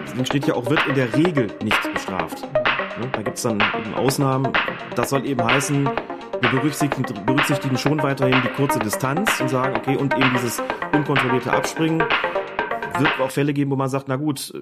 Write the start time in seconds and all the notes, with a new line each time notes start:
Already playing: D2
0.07 open hi-hat
0.19 C4, closed hi-hat
0.30 G1, kick, closed hi-hat
0.43 D#4, closed hi-hat, mid tom, high conga
0.54 open hi-hat
0.66 G1 G3, closed hi-hat
0.78 kick, clap, closed hi-hat
0.90 G1 C4, cross-stick, closed hi-hat, mid tom
1.01 open hi-hat
1.14 D#4, closed hi-hat
1.25 G1, kick, closed hi-hat
1.37 G3, cross-stick, closed hi-hat
1.49 open hi-hat
1.61 D1 C4, closed hi-hat
1.72 kick, clap, closed hi-hat
1.84 G1 D#4, closed hi-hat
1.96 kick, cross-stick, open hi-hat, high conga
2.08 G3, closed hi-hat
2.19 G1, kick, closed hi-hat, mid tom
2.32 C4, closed hi-hat, high conga
2.43 C4, open hi-hat
2.55 G1 D#5, closed hi-hat
2.67 kick, clap, closed hi-hat
2.79 G1 G3, cross-stick, clap, closed hi-hat
2.90 open hi-hat
3.02 G3, closed hi-hat
3.14 G1, kick, closed hi-hat
3.26 F3, cross-stick, closed hi-hat
3.38 open hi-hat
3.50 G1 G3, closed hi-hat
3.61 kick, clap, closed hi-hat
3.73 D2 A#3, closed hi-hat
3.85 open hi-hat
3.97 F3, closed hi-hat
4.08 G1, kick, closed hi-hat
4.21 G3, closed hi-hat, mid tom, high conga
4.32 open hi-hat
4.44 G1 A#3, closed hi-hat
4.56 kick, clap, closed hi-hat
4.68 G1 F3, cross-stick, closed hi-hat, mid tom
4.79 open hi-hat
4.92 G3, closed hi-hat
5.03 G1, kick, closed hi-hat
5.15 A#3, cross-stick, closed hi-hat
5.27 open hi-hat
5.39 D1 F3, closed hi-hat
5.50 kick, clap, closed hi-hat
5.62 G1 G3, closed hi-hat
5.74 open hi-hat
5.86 A#3, closed hi-hat
5.97 G1, kick, closed hi-hat, mid tom
6.10 F3, closed hi-hat, high conga
6.21 open hi-hat
6.33 G1 G3, closed hi-hat
6.45 kick, clap, closed hi-hat
6.57 G1 A#3, cross-stick, closed hi-hat
6.68 open hi-hat
6.80 F3, closed hi-hat
6.92 G1, kick, closed hi-hat
7.04 C4, cross-stick, closed hi-hat
7.16 open hi-hat
7.28 G1 D#4, closed hi-hat
7.39 kick, clap, closed hi-hat
7.51 D2 G3, closed hi-hat
7.63 open hi-hat
7.75 C4, closed hi-hat
7.86 G1, kick, closed hi-hat
7.98 D#4, closed hi-hat, mid tom, high conga
8.10 open hi-hat
8.22 G1 G3, closed hi-hat
8.34 kick, clap, closed hi-hat
8.46 G1 C4, cross-stick, closed hi-hat, mid tom
8.57 open hi-hat
8.69 D#4, closed hi-hat
8.81 G1, kick, closed hi-hat
8.93 G3, cross-stick, closed hi-hat
9.04 open hi-hat
9.17 D1 C4, closed hi-hat
9.28 kick, clap, closed hi-hat
9.40 G1 D#4, closed hi-hat
9.52 open hi-hat
9.64 G3, closed hi-hat
9.75 G1, kick, closed hi-hat, mid tom
9.87 C4, closed hi-hat, high conga
9.99 open hi-hat
10.11 G1 D#4, closed hi-hat
10.23 kick, clap, closed hi-hat
10.35 G1 G3, cross-stick, clap, closed hi-hat
10.46 open hi-hat
10.58 C4, closed hi-hat
10.70 G1, kick, cross-stick, closed hi-hat
10.82 F3, cross-stick, closed hi-hat
10.93 G3, cross-stick, open hi-hat
11.06 G1, closed hi-hat
11.17 kick, cross-stick, clap, closed hi-hat
11.29 D2 A#3, closed hi-hat
11.41 open hi-hat
11.53 F3, cross-stick, closed hi-hat
11.64 G1 G3, kick, closed hi-hat
11.76 cross-stick, closed hi-hat, mid tom, high conga
11.88 open hi-hat
12.00 G1 A#3, cross-stick, closed hi-hat
12.12 kick, clap, closed hi-hat
12.24 G1 F3, cross-stick, closed hi-hat, mid tom
12.35 G3, open hi-hat
12.47 closed hi-hat
12.59 G1, kick, cross-stick, closed hi-hat
12.71 A#3, cross-stick, closed hi-hat
12.82 cross-stick, open hi-hat
12.95 D1 F3, closed hi-hat
13.06 G3, kick, cross-stick, clap, closed hi-hat
13.18 G1, closed hi-hat